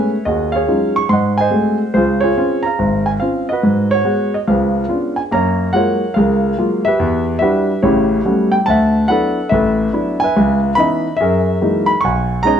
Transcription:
grand piano
Already playing: G#3 A3 B3 C#4 B4 C#5 E5
0.25 D#2 F#4 G#4 D#5
0.52 G#4 C#5 F5
0.68 F#3 G#3 C#4 D#4 F4
0.96 C#6
1.09 G#2 D#5 F#5 C6
1.38 C5 D#5 G#5
1.51 G#3 A3 C4 F#4
1.94 C#2 F4 G#4 C5
2.21 F4 G#4 C#5
2.37 C4 C#4 F4
2.63 F5 A#5
2.79 G#1
3.06 G#5
3.20 C4 C#4 F4 F5
3.49 F#4 B4 D#5
3.63 G#2
3.91 F#4 C#5
4.05 G#3 B3 F#4
4.34 D#5
4.47 C#2 F3 G#4 B4 F5
4.88 B3 C#4 D4 F4
5.16 G#5
5.31 F#2 A#3 C#5 F5 A#5
5.73 F#3 G#3 A#3 F4 A#4 C#5 F#5
6.14 C#2 G#4 A#4 F5
6.58 F#3 G#3 A#3 F4
6.85 G4 B4 E5
6.99 E2
7.39 G3 D4 E4 F#4 G4 B4 E5
7.83 A1 C#3 E4 G4 C#5
8.25 G3 A3 B3 C#4 F#4
8.52 G5
8.66 D2 E5 F#5 A5
9.08 F#3 B3 D4 E4 A4 B4 F#5
9.49 A1 E5
9.54 A4 B4
9.93 F#3 B3 D4 E4
10.20 G#5
10.24 B4 E5
10.37 C#2
10.75 E3 B3 C#4 D#4 E5 B5
10.79 D#5
11.17 F#2 E5
11.21 G#4 A#4
11.61 E3 F#3 G#3 A#3 D#4
11.86 B5
12.01 B1 C#6
12.05 F#5 G#5
12.43 G#3 B3 C#4 D#4 A#5
12.47 C#5 D#5

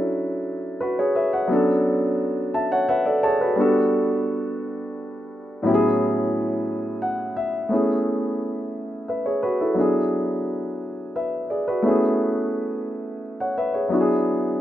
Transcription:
grand piano
Already playing: F#3 C#4 D4 E4 A4
0.81 F#4 B4
0.99 G#4 C#5
1.15 B4 E5
1.33 C#5 F#5
1.48 F#3 B3 C#4
1.52 D4 A4
2.54 E5 A5
2.72 C#5 F#5
2.89 B4 E5 F#5
3.06 A4 D5
3.23 G#4 C#5 A5
3.41 F#4 B4
3.56 G3 B3 D4
3.60 F#4 A4
5.63 A2 F#3 B3 C#4 E4
5.68 G4
5.74 G#4
7.02 F#5
7.37 E5
7.69 A3 B3 C#4 E4
7.74 G#4
9.08 B4 E5
9.26 G#4 C#5
9.43 F#4 B4
9.61 E4 A4
9.75 F#3 B3 D4
9.79 E4 G#4
11.16 B4 E5
11.50 G#4 D5
11.68 F#4 B4
11.82 A3 B3 C#4 E4
11.88 G#4
13.40 C#5 F#5
13.58 B4 E5
13.74 G#4 C#5
13.89 F#3 B3 D4 E4
13.94 F#4
14.01 G#4

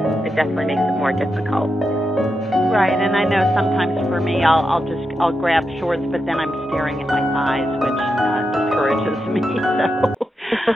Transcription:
grand piano
0.05 A2 C#5
0.42 F#3 C#4 A4
0.58 E5
0.70 G#5
0.77 F#3 C#4 A4 F#5
1.12 G#2
1.47 G#3 C4 D#4
1.81 G#3 C4 D#4 D#5
2.17 A2 C#5
2.52 F#3 C#4 F#4 F#5
2.88 F#3 C#4 F#4 D#5
3.23 G#2 C#5
3.41 F#5
3.59 G#3 C#4 E4 E5
3.97 G#2 G#3 C4 F#4 D#5
4.35 C#2 C#5
4.77 G#3 C#4 E4
5.17 G#3 C#4 E4
5.56 C#2
5.95 G#3 C#4 E4
6.33 G#3 C#4 E4 D#5 D#6
6.72 C#2 C#5 C#6
7.09 G#3 C#4 E4 F#5 F#6
7.41 F#6
7.46 G#3 C#4 E4 E5 E6
7.81 B2 D#5 D#6
7.99 G#5 G#6
8.18 G#3 D#4 F#5 F#6
8.54 G#3 D#4 E5 E6
8.71 D#5 D#6
8.90 A2 C#5 C#6
9.27 A3 C#4 F#4
9.43 E6
9.58 G#6
9.63 A3 C#4 F#4 F#5 F#6
10.00 G#2

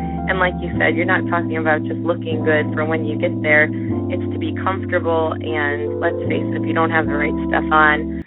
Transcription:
tine electric piano
Already playing: D2 E3 F3 A3 C4 G5
0.18 F5
0.72 A2 G3 B3 C4
0.76 E4
2.30 A2 G3 B3 C4
2.34 D#4
2.41 E4
3.88 G2 A3 B3 D4 F4
3.97 C4
5.48 F4
5.71 A4
5.87 B4
6.10 C5
6.24 A2 G3 B3 C#4
6.29 D#4
6.35 E4
7.03 D2 F3 A3 C4
7.07 E4

